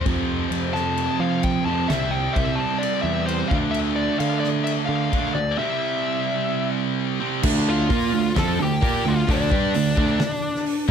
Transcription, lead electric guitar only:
0.74 1.22 A5 loud
1.20 1.45 F5 medium
1.44 1.65 G5 medium
1.65 1.90 A5 medium
1.88 2.13 E5 loud
2.11 2.36 G5 medium
2.33 2.59 E5 medium
2.56 2.82 A5 medium
2.78 3.02 D5 medium
3.02 3.25 E5 loud
3.25 3.49 C5 medium
3.48 3.55 F5 medium
3.71 3.78 E5 medium
3.96 4.19 D5 medium
4.19 4.39 F5 medium
4.40 4.47 D5 medium
4.64 4.71 E5 medium
4.86 5.34 F5 medium
5.35 5.58 D5 medium
5.58 6.70 E5 medium
7.69 8.33 F4 medium
7.69 8.33 F5 medium
8.38 8.58 A4 medium
8.38 8.59 A5 loud
8.63 9.03 G4 medium
8.63 9.09 G5 loud
9.08 9.28 F4 medium
9.08 9.29 F5 medium
9.30 10.86 D4 medium
9.30 10.87 D5 medium

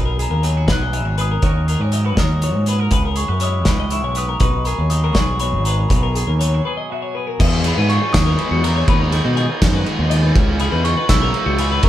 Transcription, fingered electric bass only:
0.00 0.25 B1 loud
0.30 0.70 D#2 medium
0.68 1.03 B1 medium
1.03 1.36 G#1 medium
1.43 1.75 D#2 loud
1.79 2.17 G#2 medium
2.17 2.54 D#2 medium
2.54 2.86 G#2 medium
2.91 3.23 C#2 loud
3.29 3.66 F#2 medium
3.66 4.03 C#2 medium
4.03 4.36 B1 medium
4.40 4.73 B1 loud
4.78 5.15 D#2 medium
5.15 5.54 B1 medium
5.53 5.85 G#1 medium
5.90 6.22 B1 medium
6.27 6.59 D#2 medium
7.39 7.71 E2 loud
7.77 7.98 G#2 medium
8.13 8.35 D#2 loud
8.51 8.82 E2 loud
8.88 9.19 D#2 loud
9.25 9.46 B2 medium
9.62 9.83 F#2 medium
9.99 10.30 D#2 loud
10.36 10.67 C#2 loud
10.72 10.94 E2 medium
11.09 11.30 B1 loud
11.46 11.78 C#2 loud
11.83 11.89 F#2 loud

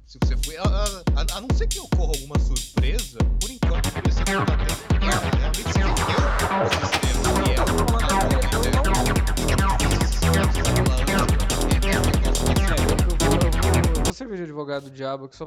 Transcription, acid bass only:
3.63 3.69 E2 loud
3.74 3.79 E2 loud
3.84 3.88 F#2 loud
3.95 3.98 E2 medium
4.16 4.22 E2 loud
4.26 4.39 G3 medium
4.38 4.43 E2 loud
4.48 4.54 E2 loud
4.59 4.62 F#2 loud
4.69 4.73 E2 medium
4.90 4.96 E2 loud
5.02 5.13 G3 medium
5.12 5.18 E2 loud
5.23 5.28 E2 loud
5.33 5.37 F#2 loud
5.44 5.47 E2 medium
5.65 5.71 E2 loud
5.75 5.88 G3 medium
5.87 5.92 E2 loud
5.97 6.03 E2 loud
6.08 6.11 F#2 loud
6.18 6.22 E2 medium
6.39 6.45 E2 loud
6.50 6.62 G3 medium
6.60 6.67 E2 loud
6.72 6.77 E2 loud
6.82 6.85 F#2 loud
6.93 6.96 E2 medium
7.03 7.07 E2 medium
7.24 7.30 E2 loud
7.36 7.47 G3 medium
7.46 7.52 E2 loud
7.57 7.62 E2 loud
7.67 7.71 F#2 loud
7.78 7.81 E2 medium
7.99 8.05 E2 loud
8.09 8.22 G3 medium
8.21 8.26 E2 loud
8.31 8.37 E2 loud
8.42 8.45 F#2 loud
8.52 8.56 E2 medium
8.73 8.79 E2 loud
8.85 8.96 G3 medium
8.95 9.01 E2 loud
9.06 9.11 E2 loud
9.16 9.20 F#2 loud
9.27 9.30 E2 medium
9.48 9.54 E2 loud
9.59 9.71 G3 medium
9.70 9.75 E2 loud
9.80 9.86 E2 loud
9.91 9.94 F#2 loud
10.01 10.05 E2 medium
10.22 10.28 E2 loud
10.34 10.45 G3 medium
10.43 10.50 E2 loud
10.55 10.60 E2 loud
10.65 10.68 F#2 loud
10.76 10.79 E2 medium
10.97 11.03 E2 loud
11.07 11.20 G3 medium
11.18 11.24 E2 loud
11.28 11.35 E2 loud
11.40 11.43 F#2 loud
11.50 11.53 E2 medium
11.71 11.77 E2 loud
11.82 11.94 G3 medium
11.92 11.99 E2 loud
12.04 12.09 E2 loud
12.14 12.17 F#2 loud
12.25 12.28 E2 medium
12.46 12.52 E2 loud
12.56 12.69 G3 medium
12.67 12.73 E2 loud
12.78 12.84 E2 loud
12.89 12.92 F#2 loud
12.99 13.02 E2 medium
13.20 13.26 E3 loud
13.31 13.35 E3 loud
13.41 13.47 B2 medium
13.52 13.61 E2 loud
13.62 13.69 E2 medium
13.74 13.79 B2 medium
13.84 13.87 E2 medium
14.05 14.10 E2 loud

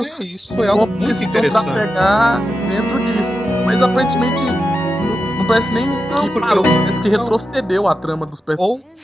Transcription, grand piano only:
0.50 1.96 B1 soft
0.67 0.94 F#2 soft
0.83 1.11 F#3 soft
1.01 1.28 F#2 soft
1.18 1.44 F#3 soft
1.34 1.61 B4 soft
1.50 1.77 F#3 soft
1.68 1.94 F#4 soft
1.83 2.00 B4 soft
2.00 3.44 C#2 soft
2.17 2.43 C#3 soft
2.33 2.59 F#3 soft
2.49 2.76 C#3 soft
2.66 2.92 F#3 soft
2.82 3.08 A#4 soft
2.99 3.25 F#3 soft
3.15 3.41 F#4 medium
3.31 3.48 A#4 medium
3.47 3.96 B1 medium
3.64 3.91 F#3 medium
3.80 3.95 F#4 soft
3.80 3.96 B4 soft
3.97 4.47 E2 medium
4.14 4.42 G#3 soft
4.31 4.47 E4 soft
4.31 4.47 C#5 medium
4.48 5.00 F#2 medium
4.66 4.94 F#3 soft
4.84 5.00 E4 soft
4.84 5.00 C#5 soft
5.01 6.60 B1 soft
5.19 5.48 F#2 soft
5.37 5.66 F#3 soft
5.54 5.84 F#2 soft
5.72 6.02 F#3 soft
5.91 6.20 B4 soft
6.09 6.39 F#3 soft
6.27 6.57 D#4 soft
6.46 6.62 B4 soft
6.64 6.93 B1 medium
6.64 6.93 B2 medium
6.64 6.93 F#3 medium
6.64 6.93 D#4 medium
6.64 6.93 B4 medium
6.64 6.93 D#5 medium

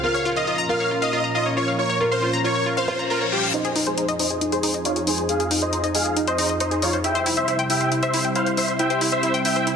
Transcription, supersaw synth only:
0.04 0.24 F5 loud
0.36 0.57 D#5 loud
0.69 0.90 F5 medium
1.02 1.22 D#5 loud
1.35 1.48 D#5 medium
1.57 1.70 C#5 medium
1.79 1.99 C#5 loud
2.12 2.32 C5 loud
2.44 2.65 C#5 medium
2.77 2.98 C5 medium
3.10 3.24 A#4 medium
3.32 3.46 G4 medium
3.54 3.74 C5 medium
3.54 3.74 D#5 loud
3.87 4.07 G#4 medium
3.87 4.07 C5 medium
4.20 4.40 C5 medium
4.20 4.40 D#5 medium
4.52 4.73 G#4 medium
4.52 4.73 C5 loud
4.85 4.99 F4 medium
4.85 4.99 C#5 medium
5.07 5.21 G#4 medium
5.07 5.21 C5 medium
5.29 5.49 G#4 medium
5.29 5.49 F5 loud
5.62 5.82 C5 medium
5.62 5.82 D#5 medium
5.95 6.15 G#4 medium
5.95 6.15 F5 medium
6.28 6.48 C5 medium
6.28 6.48 D#5 medium
6.60 6.74 C5 medium
6.60 6.74 D#5 medium
6.82 6.96 F4 medium
6.82 6.96 C#5 medium
7.04 7.25 E5 medium
7.04 7.25 G5 loud
7.37 7.57 C5 medium
7.37 7.57 E5 medium
7.70 7.90 E5 medium
7.70 7.90 G5 medium
8.03 8.23 C5 medium
8.03 8.23 E5 loud
8.35 8.49 C5 medium
8.35 8.49 F5 medium
8.57 8.71 C5 medium
8.57 8.71 E5 medium
8.79 9.00 E5 medium
8.79 9.00 G5 loud
9.12 9.32 C5 medium
9.12 9.32 E5 medium
9.45 9.65 E5 medium
9.45 9.65 G5 loud

